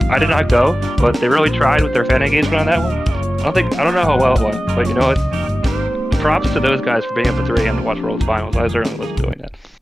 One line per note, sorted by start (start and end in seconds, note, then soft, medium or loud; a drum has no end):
0.00 0.13 G#1 medium
0.00 0.17 G3 medium
0.00 0.19 G#3 medium
0.00 0.18 C4 medium
0.00 0.18 D#4 medium
0.00 0.18 F4 medium
0.00 0.18 G4 medium
0.00 0.18 A#4 medium
0.00 0.33 F5 loud
0.00 muted clean electric guitar stroke soft
0.00 kick medium
0.00 closed hi-hat soft
0.00 high conga medium
0.16 0.29 G1 loud
0.16 0.72 G3 medium
0.16 0.72 A#3 medium
0.16 0.73 D4 medium
0.16 0.32 D4 medium
0.16 0.73 F4 medium
0.16 0.32 F4 loud
0.16 0.73 G4 medium
0.16 0.32 A#4 medium
0.16 open hi-hat medium
0.16 muted conga soft
0.16 low conga medium
0.33 0.45 F1 medium
0.33 0.47 D#5 loud
0.33 muted clean electric guitar stroke soft
0.33 closed hi-hat soft
0.50 0.85 G1 loud
0.50 0.64 D4 medium
0.50 0.64 F4 medium
0.50 0.65 A#4 loud
0.50 1.01 D5 loud
0.50 kick loud
0.50 closed hi-hat medium
0.67 closed hi-hat soft
0.81 1.23 G3 medium
0.81 1.23 A#3 medium
0.81 0.93 D4 medium
0.81 1.23 D4 medium
0.81 1.23 F4 medium
0.81 0.93 F4 medium
0.81 1.23 G4 medium
0.81 0.94 A#4 medium
0.81 snare soft
0.81 closed hi-hat medium
0.97 1.10 D2 medium
0.97 1.10 D4 soft
0.97 1.09 F4 medium
0.97 1.09 A#4 medium
0.97 1.50 A#4 medium
0.97 kick loud
0.97 closed hi-hat medium
0.97 high conga soft
1.13 muted clean electric guitar stroke soft
1.13 snare loud
1.13 muted conga soft
1.29 1.85 G3 medium
1.29 1.85 A#3 medium
1.29 1.85 D4 medium
1.29 1.44 D4 medium
1.29 1.85 F4 medium
1.29 1.44 F4 medium
1.29 1.85 G4 medium
1.29 1.44 A#4 medium
1.29 snare soft
1.29 closed hi-hat medium
1.29 high conga medium
1.45 1.81 A#1 medium
1.45 1.79 C5 medium
1.45 muted clean electric guitar stroke soft
1.45 closed hi-hat medium
1.61 muted clean electric guitar stroke medium
1.61 closed hi-hat soft
1.61 low conga medium
1.77 muted clean electric guitar stroke soft
1.77 kick loud
1.77 closed hi-hat medium
1.77 low conga medium
1.81 2.14 C5 loud
1.93 2.35 G3 medium
1.93 2.35 A#3 medium
1.93 2.36 D4 medium
1.93 2.36 F4 medium
1.93 2.36 G4 medium
1.93 muted clean electric guitar stroke medium
1.93 closed hi-hat medium
2.09 2.34 G#1 medium
2.09 2.24 D4 medium
2.09 2.25 F4 medium
2.09 2.43 A#4 medium
2.09 2.25 C5 medium
2.09 kick medium
2.09 closed hi-hat medium
2.09 muted conga soft
2.09 high conga medium
2.26 2.38 D4 soft
2.26 2.38 F4 medium
2.26 2.37 A#4 medium
2.26 snare soft
2.26 closed hi-hat medium
2.42 2.66 G1 loud
2.42 2.98 G3 medium
2.42 2.98 A#3 medium
2.42 2.56 D4 medium
2.42 2.98 D4 medium
2.42 2.57 F4 loud
2.42 2.98 F4 medium
2.42 2.98 G4 medium
2.42 2.56 A#4 loud
2.42 2.90 F5 loud
2.42 snare loud
2.42 muted conga soft
2.58 muted clean electric guitar stroke medium
2.58 snare soft
2.58 closed hi-hat medium
2.58 high conga medium
2.74 2.98 D#1 medium
2.74 muted clean electric guitar stroke soft
2.74 open hi-hat medium
2.74 muted conga soft
2.74 low conga medium
2.90 3.02 D4 medium
2.90 3.02 F4 medium
2.90 3.01 A#4 medium
2.90 3.10 D#5 loud
2.90 closed hi-hat soft
3.06 3.42 F#1 loud
3.06 3.62 F#3 medium
3.06 3.62 A#3 medium
3.06 3.21 C#4 medium
3.06 3.62 C#4 medium
3.06 3.62 F4 medium
3.06 3.21 F4 medium
3.06 3.62 G#4 medium
3.06 3.22 A#4 loud
3.06 3.59 C#5 loud
3.06 kick loud
3.06 closed hi-hat medium
3.06 muted conga soft
3.23 closed hi-hat soft
3.38 3.50 C#4 medium
3.38 3.50 F4 medium
3.38 3.50 A#4 medium
3.38 snare soft
3.38 closed hi-hat medium
3.38 muted conga soft
3.54 3.67 A#1 medium
3.54 3.67 C#4 medium
3.54 3.66 F4 medium
3.54 3.66 A#4 medium
3.54 3.75 C5 medium
3.54 closed hi-hat medium
3.54 high conga medium
3.71 4.13 F3 medium
3.71 4.12 F#3 medium
3.71 4.12 A#3 medium
3.71 4.13 C#4 medium
3.71 4.13 G#4 medium
3.71 4.36 F#5 loud
3.71 muted clean electric guitar stroke soft
3.71 snare loud
3.87 4.02 C#4 medium
3.87 4.02 F4 medium
3.87 4.01 A#4 medium
3.87 snare soft
3.87 closed hi-hat medium
3.87 high conga medium
4.03 4.38 G#1 medium
4.03 muted clean electric guitar stroke soft
4.03 closed hi-hat medium
4.03 muted conga soft
4.18 4.74 F#3 medium
4.18 4.25 A3 medium
4.18 4.74 C#4 medium
4.18 4.75 F4 medium
4.18 4.75 G#4 medium
4.18 muted clean electric guitar stroke soft
4.18 closed hi-hat medium
4.18 low conga medium
4.25 4.78 A#3 medium
4.35 4.87 D#5 loud
4.35 kick medium
4.35 closed hi-hat loud
4.35 muted conga soft
4.35 low conga medium
4.52 muted clean electric guitar stroke soft
4.52 closed hi-hat medium
4.67 4.91 F#1 medium
4.67 4.82 C#4 medium
4.67 4.82 F4 loud
4.67 4.82 A#4 medium
4.67 closed hi-hat medium
4.67 muted conga soft
4.67 high conga medium
4.83 4.99 F#3 medium
4.83 4.99 A#3 medium
4.83 5.00 C#4 medium
4.83 5.00 F4 medium
4.83 5.00 G#4 medium
4.83 5.03 C#5 medium
4.83 muted clean electric guitar stroke soft
4.83 snare soft
4.83 closed hi-hat medium
5.00 5.11 D#2 loud
5.00 5.65 D#5 loud
5.00 snare loud
5.00 muted conga soft
5.16 5.27 C#2 loud
5.16 muted clean electric guitar stroke soft
5.16 kick medium
5.16 snare soft
5.16 closed hi-hat medium
5.16 high conga medium
5.31 5.44 F1 medium
5.31 5.63 F3 medium
5.31 5.62 A#3 medium
5.31 5.46 C#4 medium
5.31 5.64 C#4 medium
5.31 5.63 D#4 medium
5.31 5.63 G4 medium
5.31 5.46 G4 loud
5.31 5.47 A#4 medium
5.31 open hi-hat medium
5.31 low conga medium
5.48 5.59 G1 medium
5.48 muted clean electric guitar stroke soft
5.48 closed hi-hat soft
5.63 5.86 G#1 loud
5.63 5.85 G#3 loud
5.63 5.85 A#3 loud
5.63 5.85 C4 medium
5.63 5.86 D#4 medium
5.63 5.86 G4 loud
5.63 5.86 A#4 medium
5.63 kick loud
5.63 snare loud
5.63 crash medium
5.67 6.10 C5 loud
6.11 6.34 G#1 loud
6.11 6.33 G#3 loud
6.11 6.34 A#3 medium
6.11 6.34 C4 loud
6.11 6.34 C4 medium
6.11 6.34 D#4 loud
6.11 6.34 G4 medium
6.11 6.34 G4 loud
6.11 6.33 A#4 loud
6.11 kick loud
6.11 snare loud
6.15 6.32 A#4 medium
6.31 6.94 D5 loud
6.43 6.66 G#1 loud
6.43 6.65 G#3 loud
6.43 6.65 A#3 medium
6.43 6.65 C4 loud
6.43 6.67 C4 medium
6.43 6.66 D#4 medium
6.43 6.66 G4 loud
6.43 6.66 G4 medium
6.43 6.66 A#4 medium
6.43 kick loud
6.43 snare loud
6.95 7.86 C5 medium
7.24 7.46 C2 medium
7.24 7.46 F3 loud
7.24 7.46 A#3 loud
7.24 7.46 C4 medium
7.24 7.46 D4 loud
7.24 7.47 F4 medium
7.24 7.46 G4 loud
7.24 7.47 C5 loud
7.24 kick loud
7.24 snare loud
7.55 7.78 C2 loud
7.55 7.78 F3 medium
7.55 7.79 A#3 loud
7.55 7.79 C4 loud
7.55 7.78 D4 loud
7.55 7.79 D4 loud
7.55 7.79 F4 loud
7.55 7.79 A#4 medium
7.55 kick loud
7.55 snare loud
7.55 crash medium
7.64 7.83 G4 loud
8.20 8.44 F1 medium
8.20 8.35 A#3 medium
8.20 8.35 D#4 medium
8.20 8.36 D#4 medium
8.20 8.36 G#4 medium
8.20 kick loud
8.20 closed hi-hat medium
8.37 8.52 F4 medium
8.37 closed hi-hat soft
8.52 8.77 F1 medium
8.52 9.32 D#3 medium
8.52 9.32 G3 soft
8.52 9.32 G#3 soft
8.52 8.64 A#3 medium
8.52 9.32 A#3 medium
8.52 8.64 D#4 medium
8.52 8.65 G#4 medium
8.52 8.68 A#4 medium
8.52 kick medium
8.52 closed hi-hat medium
8.68 8.81 A#3 soft
8.68 8.81 D#4 soft
8.68 8.80 G#4 medium
8.68 closed hi-hat medium
8.68 high conga soft
8.85 9.01 G#4 medium
8.85 muted clean electric guitar stroke soft
8.85 snare loud
8.85 closed hi-hat medium
8.85 muted conga soft
9.01 9.16 A#3 medium
9.01 9.16 D#4 medium
9.01 9.15 G#4 medium
9.01 9.18 G#4 medium
9.01 snare soft
9.01 closed hi-hat soft
9.01 high conga medium
9.17 9.32 C2 medium
9.17 9.32 A#4 medium
9.17 muted clean electric guitar stroke soft
9.17 kick medium
9.17 closed hi-hat medium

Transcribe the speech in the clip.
I did not go, but they really tried with their fan engagement on that one. I don't think I don't know how well it went, but you know what? Props to those guys for being up at 3 a.m. to watch World's Finals. I certainly wasn't doing that,